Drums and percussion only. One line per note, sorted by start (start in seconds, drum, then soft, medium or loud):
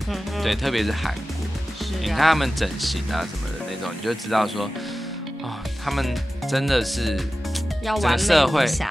0.01 kick loud
0.01 snare loud
0.01 closed hi-hat medium
0.01 tambourine medium
0.01 shaker medium
0.14 snare loud
0.14 closed hi-hat medium
0.14 shaker medium
0.27 snare loud
0.27 open hi-hat medium
0.27 tambourine soft
0.27 shaker soft
0.40 snare loud
0.40 closed hi-hat medium
0.40 shaker medium
0.52 kick loud
0.52 snare loud
0.52 closed hi-hat medium
0.52 tambourine soft
0.52 shaker medium
0.65 snare loud
0.65 closed hi-hat medium
0.65 shaker medium
0.78 snare loud
0.78 open hi-hat medium
0.78 tambourine soft
0.78 shaker medium
0.91 snare loud
0.91 closed hi-hat medium
0.91 shaker medium
1.04 kick loud
1.04 snare loud
1.04 closed hi-hat medium
1.04 tambourine medium
1.04 shaker medium
1.17 snare loud
1.17 closed hi-hat medium
1.17 shaker soft
1.29 snare loud
1.29 open hi-hat medium
1.29 tambourine soft
1.29 shaker medium
1.42 snare loud
1.42 closed hi-hat medium
1.42 shaker medium
1.55 kick loud
1.55 snare loud
1.55 closed hi-hat medium
1.55 tambourine soft
1.55 shaker medium
1.68 snare loud
1.68 closed hi-hat medium
1.68 shaker medium
1.81 snare loud
1.81 open hi-hat medium
1.81 tambourine medium
1.81 shaker medium
1.93 snare loud
1.93 closed hi-hat medium
1.93 shaker medium
2.06 kick loud
2.06 snare loud
2.06 closed hi-hat medium
2.06 tambourine medium
2.06 shaker medium
2.19 snare loud
2.19 closed hi-hat medium
2.19 shaker medium
2.32 snare loud
2.32 open hi-hat medium
2.32 tambourine soft
2.32 shaker soft
2.45 snare loud
2.45 closed hi-hat medium
2.45 shaker medium
2.58 kick loud
2.58 snare loud
2.58 closed hi-hat medium
2.58 tambourine soft
2.58 shaker medium
2.71 snare loud
2.71 closed hi-hat medium
2.71 shaker medium
2.83 snare loud
2.83 open hi-hat medium
2.83 tambourine soft
2.83 shaker medium
2.96 snare loud
2.96 closed hi-hat medium
2.96 shaker medium
3.09 snare loud
3.09 closed hi-hat medium
3.09 tambourine medium
3.09 shaker medium
3.22 snare loud
3.22 closed hi-hat soft
3.22 shaker soft
3.35 open hi-hat medium
3.35 tambourine soft
3.35 shaker medium
3.48 closed hi-hat medium
3.48 shaker medium
5.65 kick loud
5.65 closed hi-hat medium
5.65 crash loud
5.65 tambourine soft
5.65 shaker medium
5.78 closed hi-hat medium
5.78 shaker medium
5.91 open hi-hat medium
5.91 tambourine medium
5.91 shaker medium
6.04 closed hi-hat medium
6.04 shaker medium
6.17 kick loud
6.17 snare medium
6.17 clap loud
6.17 closed hi-hat medium
6.17 tambourine medium
6.17 shaker medium
6.30 closed hi-hat medium
6.30 shaker medium
6.42 open hi-hat medium
6.42 tambourine soft
6.42 shaker soft
6.55 closed hi-hat medium
6.55 shaker medium
6.68 kick loud
6.68 closed hi-hat medium
6.68 tambourine soft
6.68 shaker medium
6.81 closed hi-hat medium
6.81 shaker medium
6.94 open hi-hat medium
6.94 tambourine soft
6.94 shaker medium
7.07 closed hi-hat medium
7.07 shaker medium
7.19 kick loud
7.19 snare medium
7.19 clap loud
7.19 closed hi-hat medium
7.19 tambourine medium
7.19 shaker medium
7.32 closed hi-hat soft
7.32 shaker medium
7.45 open hi-hat medium
7.45 tambourine soft
7.45 shaker medium
7.58 closed hi-hat medium
7.58 shaker medium
7.71 kick loud
7.71 closed hi-hat medium
7.71 tambourine soft
7.71 shaker medium
7.84 closed hi-hat medium
7.84 shaker medium
7.96 open hi-hat medium
7.96 tambourine medium
7.96 shaker medium
8.09 closed hi-hat medium
8.09 shaker medium
8.22 kick loud
8.22 snare medium
8.22 clap loud
8.22 closed hi-hat medium
8.22 tambourine medium
8.22 shaker medium
8.35 closed hi-hat medium
8.35 shaker medium
8.47 open hi-hat medium
8.47 tambourine soft
8.47 shaker soft
8.60 closed hi-hat medium
8.60 shaker medium
8.73 kick loud
8.73 closed hi-hat medium
8.73 tambourine soft
8.73 shaker medium